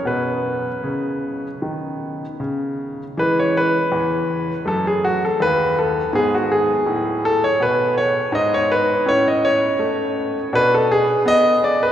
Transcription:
<<
  \new Staff \with { instrumentName = "Grand piano" } { \time 4/4 \key b \major \tempo 4 = 82 b'2.~ b'8 r8 | \key e \major b'16 cis''16 b'4. a'16 gis'16 fis'16 a'16 b'8 a'8 | gis'16 fis'16 gis'4 a'16 cis''16 b'8 cis''8 dis''16 cis''16 b'8 | cis''16 dis''16 cis''4. b'16 a'16 gis'8 dis''8 d''16 b'16 | }
  \new Staff \with { instrumentName = "Grand piano" } { \clef bass \time 4/4 \key b \major << { b1 | \key e \major gis2 a2 | b1 | cis'2 d'2 | } \\ { b,4 cis4 dis4 cis4 | e4 e,4 fis,4 dis,4 | gis,4 a,4 b,4 gis,4 | a,4 a4 b,4 b4 | } >> }
>>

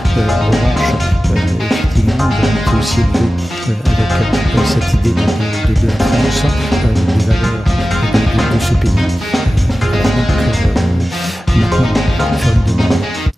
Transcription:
<<
  \new Staff \with { instrumentName = "Synth stab" } { \time 4/4 \key f \dorian \tempo 4 = 126 r8 <aes c' f'>8 r8 <aes c' f'>8 r2 | r8 <aes c' f'>8 r8 <aes c' f'>8 r2 | r8 <aes c' f'>8 r8 <aes c' f'>8 r2 | r8 <aes c' f'>8 r2 r8 <aes c' f'>8 |
r8 <aes c' f'>8 r8 <aes c' f'>8 r2 | r8 <aes c' f'>8 r8 <aes c' f'>8 r2 | r8 <aes c' f'>8 r8 <aes c' f'>8 r2 | }
  \new Staff \with { instrumentName = "Distorted electric guitar" } { \clef bass \time 4/4 \key f \dorian f8. ees'16 aes16 f16 ees16 r16 f'16 r8 ees'16 r16 aes16 ees16 r16 | r8. aes16 aes4 bes16 r4 f16 r8 | f8. ees'16 aes16 f16 ees16 r16 f'16 r8 ees'16 r16 aes16 ees16 r16 | r8. aes16 aes4 bes16 r4 f16 r8 |
f8. ees'16 aes16 f16 ees16 r16 f'16 r8 ees'16 r16 aes16 ees16 r16 | r8. aes16 aes4 bes16 r4 f16 r8 | f8. ees'16 aes16 f16 ees16 r16 f'16 r8 ees'16 r16 aes16 ees16 r16 | }
  \new Staff \with { instrumentName = "Picked electric bass" } { \clef bass \time 4/4 \key f \dorian f,,16 r16 f,,16 aes,,8 r16 d,16 r16 f,,16 r16 f,8 r4 | f,,16 r16 f,,16 aes,,8 r16 d,16 r16 f,,16 r16 f,8 r4 | f,,16 r16 f,,16 aes,,8 r16 d,16 r16 f,,16 r16 f,8 r4 | f,,16 r16 f,,16 aes,,8 r16 d,16 r16 f,,16 r16 f,8 r8 c,16 r16 |
f,,16 r16 f,,16 aes,,8 r16 d,16 r16 f,,16 r16 f,8 r4 | f,,16 r16 f,,16 aes,,8 r16 d,16 r16 f,,16 r16 f,8 r4 | f,,16 r16 f,,16 aes,,8 r16 d,16 r16 f,,16 r16 f,8 r4 | }
  \new DrumStaff \with { instrumentName = "Drums" } \drummode { \time 4/4 <hh bd>16 sn16 hh8 <hh sn>16 bd16 <hh sn>16 sn16 hh16 bd16 <hh bd>16 sn16 hh8 <hh sn>16 bd16 | <hh bd>16 sn16 hh8 <hh sn>16 sn16 <hh bd>16 sn16 hh16 bd16 <hh sn>8 hho8 hh8 | <hh bd>16 sn16 hh8 <hh sn>16 bd16 <hh sn>16 sn16 hh16 bd16 hh16 sn16 <hh sn>8 hh16 bd16 | <hh bd>16 sn16 <hh sn>32 <hh sn>32 <hh sn>32 <hh sn>32 <hh sn>16 sn16 <hh bd>16 sn16 <hh sn>16 bd16 <hh sn>16 sn16 hh16 bd16 hh8 |
<hh bd>16 sn16 hh8 <hh sn>16 bd16 <hh sn>16 sn16 hh16 bd16 <hh bd>16 sn16 hh8 <hh sn>16 bd16 | <hh bd>16 sn16 hh8 <hh sn>16 sn16 <hh bd>16 sn16 hh16 bd16 <hh sn>8 hho8 hh8 | <hh bd>16 sn16 hh8 <hh sn>16 bd16 hh16 sn16 hh16 bd16 hh16 sn16 <hh sn>8 hh16 bd16 | }
>>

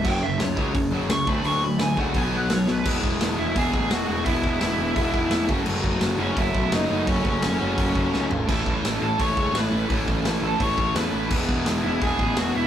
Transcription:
<<
  \new Staff \with { instrumentName = "Lead electric guitar" } { \time 4/4 \key b \dorian \tempo 4 = 170 g''8 e''8 cis''4 r4 cis'''8 b''8 | cis'''8 b''8 gis''8 fis''8 gis''8 fis''8 cis''8 b'8 | \key e \major r4. <e' e''>8 <gis' gis''>4 <fis' fis''>8 <fis' fis''>8 | <e' e''>4 <e' e''>2~ <e' e''>8 r8 |
r4. <cis' cis''>8 <e' e''>4 <dis' dis''>4 | <cis' cis''>8 <cis' cis''>8 <cis' cis''>2~ <cis' cis''>8 r8 | r4. <a' a''>8 <cis'' cis'''>4 <b' b''>4 | r4. <a' a''>8 <cis'' cis'''>4 <b' b''>4 |
r4. <e' e''>8 <gis' gis''>4 <fis' fis''>8 <e' e''>8 | }
  \new Staff \with { instrumentName = "Distorted electric guitar" } { \clef bass \time 4/4 \key b \dorian <fis, cis fis>8 <fis, cis>8 <fis, cis>8 <fis, cis fis>8 <fis, cis>8 <fis, cis fis>8 <fis, cis>8 <d fis a>8 | <d fis a>8 <d fis>8 <d fis>8 <d fis a>8 <b, fis b>8 <b, fis b>8 <b, fis>8 <b, fis>8 | \key e \major <e gis b e'>2 <e gis b e'>2 | <e gis b e'>2 <e gis b e'>4. <fis a cis' fis'>8~ |
<fis a cis' fis'>4. <fis a cis' fis'>2 <fis a cis' fis'>8~ | <fis a cis' fis'>4. <fis a cis' fis'>2 r8 | <a, e a cis' e'>2 <a, e a cis' e'>2 | <a, e a cis' e'>2 <a, e a cis' e'>2 |
<e gis b e'>2 <e gis b e'>2 | }
  \new Staff \with { instrumentName = "Distorted electric guitar" } { \clef bass \time 4/4 \key b \dorian <fis, cis fis>8 <fis, cis>8 <fis, cis>8 <fis, cis fis>8 <fis, cis>8 <fis, cis fis>8 <fis, cis>8 <d a d'>8 | <d a d'>8 <d a>8 <d a>8 <d a d'>8 <b, fis b>8 <b, fis b>8 <b, fis>8 <b, fis>8 | \key e \major <e, b, e>2 <e, b, e>2 | <e, b, e>2 <e, b, e>4. <fis, cis fis>8~ |
<fis, cis fis>4. <fis, cis fis>2 <fis, cis fis>8~ | <fis, cis fis>4. <fis, cis fis>2 r8 | <a, e a>2 <a, e a>2 | <a, e a>2 <a, e a>2 |
<e, b, e>2 <e, b, e>2 | }
  \new Staff \with { instrumentName = "Picked electric bass" } { \clef bass \time 4/4 \key b \dorian fis,,4 cis,4 fis,,4 cis,8 d,8 | d,4 d,8 cis,8 b,,4 b,,8 b,,8 | \key e \major e,,8 e,,8 e,,8 e,,8 e,,8 a,,8 e,,8 e,,8 | e,,8 e,,8 e,,8 e,,8 e,,8 e,,8 f,,8 fis,,8 |
fis,,8 fis,,8 fis,,8 fis,,8 fis,,8 b,,8 fis,,8 fis,,8 | fis,,8 fis,,8 fis,,8 fis,,8 fis,,8 fis,,8 cis,8 gis,,8 | a,,8 a,,8 a,,8 a,,8 a,,8 cis,8 a,,8 a,,8 | a,,8 a,,8 a,,8 a,,8 a,,8 a,,8 e,8 a,,8 |
e,,8 e,,8 e,,8 e,,8 e,,8 a,,8 e,,8 e,,8 | }
  \new DrumStaff \with { instrumentName = "Drums" } \drummode { \time 4/4 <cymc bd>4 <hho sn>8 bd8 <hho bd>4 <hho sn>8 bd8 | hho4 <hho sn>8 bd8 <hho bd>4 <hho sn>8 sn8 | <cymc bd>8 bd8 <hho sn>4 <hho bd>8 bd8 <hho sn>4 | <hho bd>8 bd8 <hho sn>4 <hho bd>8 bd8 <hho sn>8 bd8 |
cymc8 bd8 <hho sn>4 <hho bd>8 bd8 <hho sn>4 | <hho bd>8 bd8 <hho sn>4 <hho bd>8 bd8 sn8 tomfh8 | <cymc bd>8 bd8 <hho sn>4 <hho bd>8 bd8 <hho sn>4 | <hho bd>8 bd8 <hho sn>4 <hho bd>8 bd8 <hho sn>4 |
<cymc bd>8 bd8 <hho sn>4 <hho bd>8 bd8 <hho sn>4 | }
>>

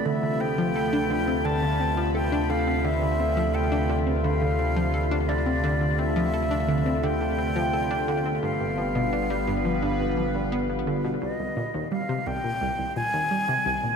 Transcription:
<<
  \new Staff \with { instrumentName = "Flute" } { \time 4/4 \key d \dorian \tempo 4 = 86 e''8 g''4. a''4 g''8 f''8 | e''4 g''8 r8 f''4. d''8~ | d''8 e''4. g''2 | f''2. r4 |
\key c \minor ees''4 f''8 g''4 aes''4. | }
  \new Staff \with { instrumentName = "Synth texture" } { \time 4/4 \key d \dorian <b b''>1~ | <b b''>1~ | <b b''>1~ | <b b''>1 |
\key c \minor r1 | }
  \new Staff \with { instrumentName = "Analog synth pad" } { \time 4/4 \key d \dorian << { <c a>1~ | <c a>1~ | <c a>1 | <g b b'>1 |
\key c \minor <g c' c''>1 | } \\ { <d f'>1~ | <d f'>1~ | <d f'>1~ | <d f'>1 |
<ees ees'>1 | } >> }
  \new Staff \with { instrumentName = "Synth arpeggio sound" } { \clef bass \time 4/4 \key d \dorian d16 d16 c'16 f16 a'16 d'16 d16 c'16 d16 d16 c'16 f16 a'16 d'16 d16 c'16 | d16 d16 c'16 f16 a'16 d'16 d16 c'16 d16 d16 c'16 f16 a'16 d'16 d16 c'16 | d16 d16 c'16 f16 a'16 d'16 d16 c'16 d16 d16 c'16 f16 a'16 d'16 d16 c'16 | g,16 g,16 f16 b,16 d'16 g16 g,16 f16 g,16 g,16 f16 g,16 b16 b,16 d16 b,16 |
\key c \minor c,16 c,16 bes,16 ees,16 g16 c16 c,16 bes,16 c,16 c,16 bes,16 ees,16 g16 c16 c,16 bes,16 | }
  \new Staff \with { instrumentName = "Sub bass" } { \clef bass \time 4/4 \key d \dorian d,1~ | d,1~ | d,1 | g,,1 |
\key c \minor r1 | }
>>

